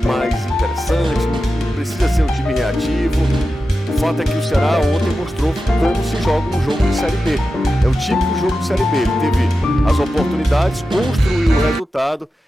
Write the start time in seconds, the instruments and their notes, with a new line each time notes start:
Already playing: trombone section D3 G3 F4
0.03 upright bass A#2, grand piano A3 A#3 F4 D5, kick, ride
0.20 grand piano F5, muted upright bass stroke
0.31 upright bass A2, grand piano G5, kick, hi-hat pedal, ride
0.40 upright bass G2
0.48 upright bass F2, grand piano A5, ride
0.59 upright bass D2, grand piano A#5, kick, ride
0.78 grand piano G5
0.87 upright bass C2, grand piano D5, kick, hi-hat pedal, ride
0.99 grand piano A#4
1.04 grand piano A4, snare, ride
1.15 upright bass A#1, grand piano A#3 F4 A4 A#4, kick, ride
1.32 snare
1.43 upright bass A1, kick, hi-hat pedal, ride
1.60 grand piano A3 A#3 F4, ride
1.72 upright bass G1, kick
1.89 snare
2.00 upright bass A#1, grand piano F5, kick, snare, hi-hat pedal, ride
2.17 kick
2.27 upright bass C2, trombone section D#3 C4 G4, grand piano G5, kick, ride
2.45 grand piano D#5
2.56 upright bass A1, kick, hi-hat pedal, ride
2.72 grand piano A#3 D4 D#4, ride
2.84 upright bass A#1, kick, ride
3.13 upright bass C2, kick, hi-hat pedal, ride
3.23 snare
3.30 grand piano A#3 D4 D#4, snare, ride
3.41 upright bass D#2, kick, ride
3.50 upright bass C2
3.60 upright bass A#1
3.69 upright bass G2, kick, hi-hat pedal, ride
3.87 grand piano A#3 D4 D#4, ride
3.97 upright bass A#2, kick, ride
4.26 upright bass A2, grand piano D#5, kick, hi-hat pedal, ride
4.43 ride
4.53 upright bass G2, trombone section F3 D4, grand piano A3 A#3 F4 F5, kick, ride
4.73 grand piano D5
4.82 upright bass F2, kick, hi-hat pedal, ride
4.92 snare
4.99 grand piano A3 A#3 F4, snare, ride
5.10 upright bass D2, kick, ride
5.19 upright bass A#1
5.29 upright bass G1
5.38 upright bass C2, kick, hi-hat pedal, ride
5.55 muted upright bass stroke, snare, ride
5.66 upright bass A#1, grand piano A3 A#3 F4 F5, kick, ride
5.85 grand piano G5
5.94 upright bass A1, kick, hi-hat pedal, ride
6.04 snare
6.12 snare, ride
6.23 upright bass G1, grand piano A#5, kick, ride
6.51 upright bass F1, grand piano G5, hi-hat pedal
6.68 muted upright bass stroke, snare
6.79 upright bass G1, trombone section D#3 A#3, grand piano G3 D4 F4 F5, kick, crash
6.97 grand piano G5, muted upright bass stroke, ride
7.08 upright bass A1, kick, hi-hat pedal, ride
7.25 snare, ride
7.36 upright bass A#1, grand piano A#5, kick, ride
7.53 grand piano G3 D4 F4, muted upright bass stroke
7.65 upright bass C2, grand piano G5, kick, hi-hat pedal, ride
7.82 kick, ride
7.92 upright bass D2, trombone section D3 F#3 C4 F4, grand piano F#5, kick, ride
8.10 grand piano F#3 C4 F4 A5, ride
8.21 upright bass D#2, kick, hi-hat pedal, ride
8.38 ride
8.49 upright bass F2, grand piano C6, kick, ride
8.77 upright bass A2, grand piano A5, kick, hi-hat pedal, ride
8.94 snare, ride
9.03 upright bass G2, trombone section A#2 G3, grand piano A3 A#3 F4, kick, ride
9.08 grand piano A5
9.24 grand piano A#5
9.33 upright bass F2, kick, hi-hat pedal, ride
9.50 ride
9.61 upright bass C2, trombone section D#3 C4 G4, grand piano D#3 A#3 D4 D6, kick
9.78 kick
9.89 upright bass D#2, grand piano C6, kick, hi-hat pedal, ride
10.06 muted upright bass stroke, ride
10.17 upright bass D2, trombone section D3 F#3 F4, grand piano F#3 C4 F4, kick, ride
10.44 upright bass C2, kick, hi-hat pedal, ride
10.62 ride
10.73 upright bass A1
10.90 snare
11.01 upright bass F1, snare, hi-hat pedal
11.18 kick, crash
11.29 upright bass G1, trombone section D3 G3 A#3 F4, kick
11.46 trombone section F3 A#3 D4, trumpet section A#3 F4 G4 D5, kick, crash
11.58 upright bass A1, hi-hat pedal
11.75 muted upright bass stroke, ride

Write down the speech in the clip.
mais interessante, não precisa ser um time reativo. O fato é que o Ceará ontem mostrou como se joga um jogo de Série B. É o típico jogo de Série B. Ele teve as oportunidades, construiu o resultado